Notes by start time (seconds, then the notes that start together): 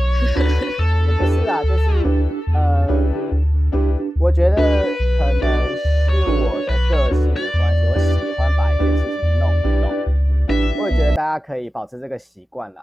Already playing: B1 C#5
0.35 D2 D4 F#4 A4 B4
0.60 D4 F#4 B4
0.79 E2 A4
1.19 E2 D4 E4 G4 B4
1.45 D4 G4 B4
1.63 D2
2.03 D2 D4 E4 G4 B4
2.29 D4 G4 B4
2.47 E2
2.88 C#2 D4 E4 G4 B4
3.13 D4 E4 G4 B4
3.32 D2
3.72 C#2 D4 E4 G4 B4
3.98 D4 G4 B4
4.16 D2
4.56 D2 D4 F#4 A4 B4
4.82 D4 F#4 B4
5.00 B1
5.41 B1 D4 F#4 A4 B4 D5
5.67 D4 F#4 B4
5.85 D2
6.09 C#5
6.26 A1 D4 F#4 A4 B4
6.52 D4 F#4 A4 B4
6.69 B1 B4
6.94 C#5
7.10 D2 D4 F#4 A4 B4
7.36 D4 F#4 B4 D5
7.54 E2
7.95 E2 D4 E4 G4 B4
8.21 D4 G4 B4
8.38 D2
8.79 D2 D4 E4 G4 B4
9.05 D4 G4 B4
9.22 E2
9.63 B1 D4 E4 G4 B4
9.88 D4 E4 G4 B4
10.06 C#2
10.48 A1 D4 E4 G4 B4 E5
10.74 D4 G4 B4
10.91 B1 F#2 B3 D4